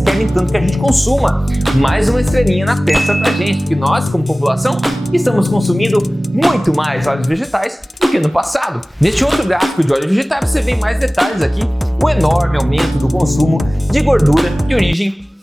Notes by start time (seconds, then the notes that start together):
Already playing: B1 B2 D3 F#3 B3 D4
0.08 D4, snare, clap, closed hi-hat
0.29 B2, closed hi-hat
0.39 closed hi-hat
0.48 D3, closed hi-hat
0.68 F#3, closed hi-hat
0.88 G1 G2, closed hi-hat
1.08 D3, open hi-hat
1.18 G1
1.28 G3, closed hi-hat
1.48 B3, closed hi-hat
1.54 closed hi-hat
1.61 closed hi-hat
1.67 D4, snare, clap, closed hi-hat
1.88 G1 G2, closed hi-hat
2.07 G1 D3, closed hi-hat
2.27 G1 G3, closed hi-hat
2.47 G2, closed hi-hat
2.67 D3, closed hi-hat, open hi-hat
2.77 closed hi-hat
2.87 G3, closed hi-hat
2.93 snare, clap, closed hi-hat
3.00 closed hi-hat
3.06 B3, closed hi-hat
3.26 D4, snare, clap, closed hi-hat
3.46 G2, closed hi-hat
3.53 closed hi-hat
3.60 closed hi-hat
3.66 D3, closed hi-hat
3.86 G3, closed hi-hat
4.06 B2, closed hi-hat
4.26 D3, open hi-hat
4.46 F#3, closed hi-hat
4.66 B3, closed hi-hat
4.72 closed hi-hat
4.79 closed hi-hat
4.85 D4, snare, clap, closed hi-hat
5.05 B2, closed hi-hat
5.25 D3, closed hi-hat
5.45 F#3, closed hi-hat
5.65 closed hi-hat
5.85 closed hi-hat, open hi-hat
5.90 closed hi-hat
5.95 closed hi-hat
6.00 closed hi-hat
6.05 closed hi-hat
6.24 closed hi-hat
6.44 snare, clap, closed hi-hat
6.64 closed hi-hat
6.74 closed hi-hat
6.84 closed hi-hat
7.04 closed hi-hat
7.24 closed hi-hat
7.44 open hi-hat
7.64 closed hi-hat
7.84 closed hi-hat
7.90 closed hi-hat
7.97 closed hi-hat
8.03 snare, clap, closed hi-hat
8.24 closed hi-hat
8.43 closed hi-hat
8.63 closed hi-hat
8.83 closed hi-hat
9.03 closed hi-hat, open hi-hat
9.13 closed hi-hat
9.23 closed hi-hat
9.29 snare, clap, closed hi-hat
9.36 closed hi-hat
9.42 closed hi-hat
9.62 snare, clap, closed hi-hat
9.82 closed hi-hat
9.89 closed hi-hat
9.96 closed hi-hat
10.02 closed hi-hat
10.22 closed hi-hat
10.42 B1, closed hi-hat
10.62 open hi-hat
10.72 B1
10.81 closed hi-hat
11.01 closed hi-hat
11.08 closed hi-hat
11.15 closed hi-hat
11.20 snare, clap, closed hi-hat
11.41 B1, closed hi-hat
11.61 B1, closed hi-hat
11.81 B1, closed hi-hat
12.01 B1 B2, closed hi-hat
12.21 D3, closed hi-hat, open hi-hat
12.26 closed hi-hat
12.31 B1, closed hi-hat
12.36 closed hi-hat
12.40 F#3, closed hi-hat
12.60 B3, closed hi-hat
12.79 D4, snare, clap, closed hi-hat
13.00 B2, closed hi-hat
13.10 closed hi-hat
13.20 D3, closed hi-hat
13.40 F#3, closed hi-hat
13.60 G1 G2, closed hi-hat
13.80 D3, open hi-hat
13.90 G1
13.99 G3, closed hi-hat
14.19 B3, closed hi-hat
14.26 closed hi-hat
14.33 closed hi-hat
14.38 D4, snare, clap, closed hi-hat
14.59 G1 G2, closed hi-hat
14.79 G1 D3, closed hi-hat